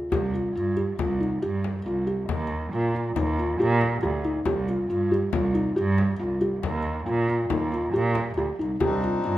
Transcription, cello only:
0.12 C2
0.55 G2
0.99 C2
1.43 G2
1.86 C2
2.30 D#2
2.73 A#2
3.17 D#2
3.60 A#2
4.03 D2
4.46 C2
4.90 G2
5.33 C2
5.76 G2
6.20 C2
6.63 D#2
7.07 A#2
7.50 D#2
7.94 A#2
8.37 D2
8.59 C2
8.81 C2
9.24 G2

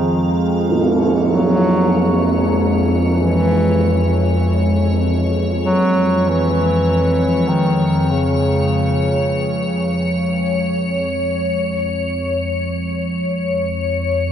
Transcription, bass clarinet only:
Already playing: D#3
1.32 F#3
3.19 E3
5.66 F#3
6.29 E3
7.48 D#3
8.11 C#3
14.27 B2

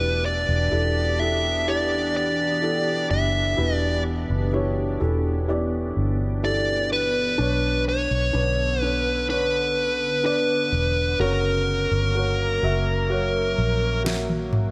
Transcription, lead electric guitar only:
Already playing: B4
0.26 D5
1.19 E5
1.68 D5
2.17 D5
3.11 E5
3.75 D5
6.45 D5
6.93 B4
7.89 C#5
8.81 B4
9.30 B4
10.26 B4
11.21 A#4

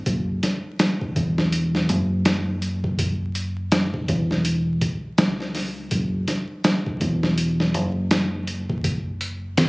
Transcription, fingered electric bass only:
0.06 F#1
1.16 E1
1.89 F#1
4.08 E1
5.18 C#2
5.91 F#1
7.01 E1
7.74 F#1

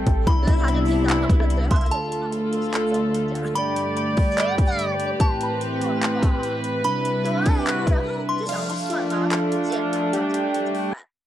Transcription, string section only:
Already playing: G3 A3 C4
0.27 C3 G3 B3 D4 E4
1.91 D2 D3 A3 F4 A4
3.56 G2 G4 D5
5.20 A2 E3 C4 B4
6.84 C3 G3 D4 E4
8.49 F3 A3 D4
10.14 G3

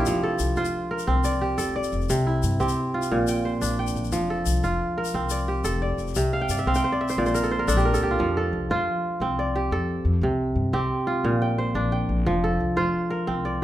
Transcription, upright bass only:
0.06 F1
0.40 C2
0.56 F1
1.08 C2
1.58 F1
1.92 F1
2.09 C2
2.43 G2
2.60 C2
3.11 A#1
3.62 A#1
3.96 A#1
4.12 F1
4.46 C2
4.63 F1
5.14 C2
5.64 F1
5.98 F1
6.16 C2
6.49 G2
6.66 C2
7.17 A#1
7.68 A#1
8.03 C2
8.19 F2
8.53 C2
8.70 F2
9.20 C2
9.71 F2
10.05 F2
10.21 C2
10.56 G2
10.73 C2
11.24 A#1
11.75 A#1
12.09 A#1
12.26 F1
12.60 C2
12.76 F1
13.28 C2

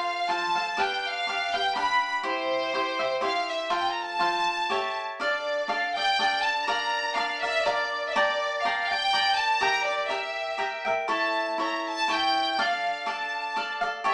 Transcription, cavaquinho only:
Already playing: F4 A4 C5 F5
0.29 F4 A4 C5 F5
0.56 A4 C5 F5
0.77 D4 G4 B4 F5
1.27 D4 G4 B4 F5
1.54 G4 B4 F5
1.76 D4 G4 B4 F5
2.23 E4 G4 C5 E5
2.74 E4 G4 C5 E5
2.99 G4 C5 E5
3.21 E4 G4 C5 E5
3.70 F4 A4 C5 F5
4.19 F4 A4 C5 F5
4.70 G4 A4 C#5 E5
5.20 D4 A4 D5 F5
5.68 D4 A4 D5 F5
5.96 A4 D5 F5
6.19 D4 A4 D5 F5
6.67 D4 A#4 D5 F5
7.16 D4 A#4 D5 F5
7.42 A#4 D5 F5
7.66 D4 A#4 D5 F5
8.16 A#4 D5 G5 A5
8.65 A#4 D5 G5 A5
8.91 D5 G5 A5
9.13 A#4 D5 G5 A5
9.61 G4 A#4 E5 G5
10.09 G4 A#4 E5 G5
10.58 G4 A#4 E5 G5
10.85 A#4 E5 G5
11.08 E4 A4 C#5 E5
11.58 E4 A4 C#5 E5
12.08 E4 A4 C#5 E5
12.58 D4 A4 D5 F5
13.06 D4 A4 D5 F5
13.56 D4 A4 D5 F5
13.81 A4 D5 F5
14.04 G4 A4 C#5 E5

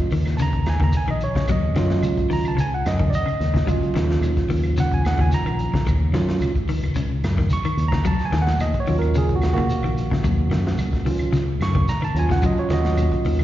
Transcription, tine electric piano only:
0.37 A5
0.42 A#5
0.69 G#5
0.84 A#5
0.97 G#5
1.11 D#5
1.24 C#5
1.51 D#5
1.76 F#3 C#4 F4
2.33 A#5
2.48 A5
2.60 G#5
2.74 F#5
2.87 D#5
3.10 D5
3.15 D#5
3.66 F#3 C#4 F4
4.80 F#5
4.94 G#5
5.07 F#5
5.21 G#5
5.34 A#5
6.13 F#3 C#4 F4
7.53 C#6
7.88 A#5
8.07 A5
8.25 G#5
8.42 F#5
8.61 D#5
8.80 C#5
8.87 F#3 C#4 F4
8.99 A#4
9.18 G#4
9.36 F#4
9.53 A#3 F#4
11.05 F#3 C#4 F4
11.63 C#6
11.89 A#5
12.05 A5
12.16 F#3 C#4 F4 G#5
12.32 F#5
12.42 F#3 C#4 F4 D#5
12.59 C#5
12.73 F#4 D#5

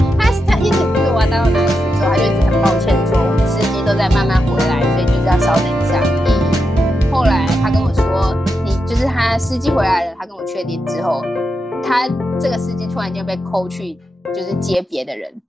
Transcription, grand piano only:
Already playing: E3 G3 C4 E4 G4 A4 C5 D5
0.48 D3 G3 A3
0.71 C4 A4
0.95 E4 C5
1.55 F4 D5
2.03 E4 C5
2.15 E3 G3 C4 G4 D5
2.51 E4 C5
2.63 E4 C5
2.88 E3 G3 C4 A4
3.12 C4 A4
4.10 D3 A#3 C4
4.57 D4 A#4
4.81 D3 A#3 C4 E4 C5
5.42 F4 D5
5.89 E4 C5
6.02 F4 D5
6.26 E3 G3 A3 E4 C5
7.97 C4 E4 F4 A4
9.66 C4 E4 F4 A4
10.39 F4 C5
10.63 A#2 D3 F3
10.87 F4 D5
11.23 F4 D5
11.35 F4 C5
11.72 C4 A4
11.84 C4 G4
12.09 F2 C3 A3
12.20 C4 A4
12.33 F4 C5
14.25 F4 C5
14.51 F2 C3 A3

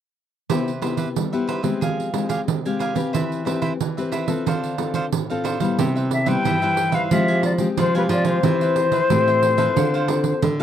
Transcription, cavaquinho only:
0.50 G4 B4 C5 E5
0.82 G4 B4 C5 E5
0.97 G4 B4 C5 E5
1.32 B4 C5 E5
1.48 G4 B4 C5 E5
1.63 B4 C5 E5
1.81 G#4 F5 G#5
2.29 G4 G#4 F5 G#5
2.66 G4 F5 G#5
2.79 G4 G#4 F5 G#5
2.95 G4 F5 G#5
3.13 E4 B4 C5 E5
3.45 E4 B4 C5 E5
3.62 E4 B4 C5 E5
3.97 B4 C5 E5
4.12 E4 B4 C5 E5
4.28 B4 C5 E5
4.46 D4 A4 C5 F5
4.94 D4 A4 C5 F5
5.30 A4 C5 F5
5.44 D4 A4 C5 F5
5.60 A4 C5 F5
5.78 G4 B4 C5 E5
5.96 B4 C5 E5
6.11 muted cavaquinho stroke
6.26 B4 C5 E5
6.44 G4 B4 C5 E5
6.62 B4 C5 E5
6.92 B4 C5 E5
7.11 G4 G#4 F5 G#5
7.28 G4 F5 G#5
7.44 muted cavaquinho stroke
7.95 G4 F5 G#5
8.10 G4 G#4 F5 G#5
8.26 G4 F5 G#5
8.45 E4 B4 C5 E5
8.61 B4 C5 E5
8.76 muted cavaquinho stroke
8.92 B4 C5 E5
9.10 E4 B4 C5 E5
9.27 C5 E5
9.58 B4 C5 E5
9.76 D4 A4 C5 F5
9.94 A4 C5 F5
10.09 muted cavaquinho stroke

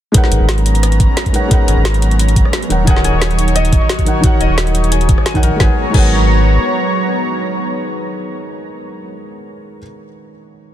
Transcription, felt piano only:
0.12 G#3 D#4 A#4 B4
0.16 C#5 F#5
1.33 G#3 D#4 A#4 B4 C#5 F#5
1.48 G#3 D#4 A#4 B4
1.53 C#5 F#5
2.69 D#3 D#4 A#4 C#5 F#5
2.84 D#3 D#4 A#4
2.88 C#5 F#5
4.05 D#3 D#4 A#4 C#5 F#5
4.21 D#3 D#4 A#4
4.25 C#5 F#5
5.34 D#3 D#4 A#4 C#5 F#5
5.42 D#3 D#4 A#4 C#5 F#5
5.56 G#3 D#4 A#4
5.61 B4 C#5 F#5
5.90 G#3 D#4 A#4
5.95 B4 C#5 F#5

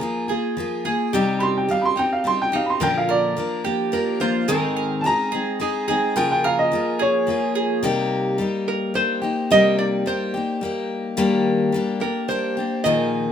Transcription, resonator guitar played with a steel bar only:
1.13 G4
2.81 A#4
3.93 A#4
4.21 C5
4.48 A#4
5.61 G#4
6.16 A#4
8.68 A#4
8.95 C5
9.52 D#5
9.79 D5
10.07 C5
12.01 A#4
12.29 C5
12.84 D#5

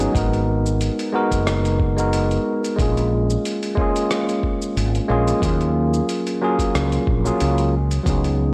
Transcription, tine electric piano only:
Already playing: F#3 B3 C#4 D#4 G#4
0.12 G#3 B3 D#4
0.17 F#4 A#4
1.13 G#3 B3 D#4 F#4 A#4
1.96 G#3 B3 D#4 F#4 A#4
2.76 G#3 A#3 C#4
2.80 F4 G#4
3.75 G#3 A#3 C#4
3.80 F4 G#4
5.08 G#3 A#3 C#4 F4 G#4
5.40 F#3 A#3 C#4
5.45 F4 G#4
6.41 F#3 A#3 C#4 F4 G#4
7.25 F#3 A#3 C#4 F4 G#4
8.04 F#3 B3 C#4
8.08 D#4 G#4

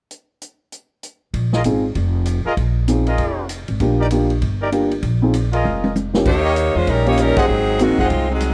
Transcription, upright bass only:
1.34 A#1
1.65 G#1
1.96 F1
2.57 A#1
3.18 F1
3.68 G#1
3.80 A#1
4.41 G1
5.03 A#1
5.64 F1
6.26 D#2
6.75 E2
6.87 A#1
7.37 muted upright bass stroke
7.48 G#1
7.89 C2
7.99 F#1
8.10 C2

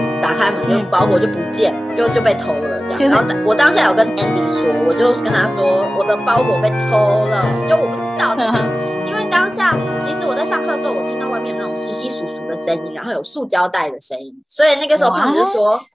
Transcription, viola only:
Already playing: A#3
0.99 B3
1.36 B3
2.08 A#3
2.79 A#3
3.14 F#3
3.50 F#3
4.22 A#3
4.57 A#3
4.93 A#3
5.29 G#3
6.00 G#3
6.36 A3
7.08 A3
7.44 A#3
7.82 A#3
8.55 A#3
8.93 F#3
9.13 G#3
9.32 A#3
9.52 A#3
9.74 A#3

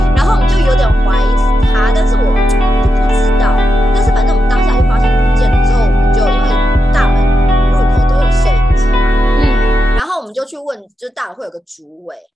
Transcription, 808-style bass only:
Already playing: E1
0.17 E1
0.90 D1
1.63 D1
2.85 D1
4.07 D1
4.80 E1
5.53 E1
6.14 D1
6.75 E1
7.97 E1
8.70 D1
9.44 D1

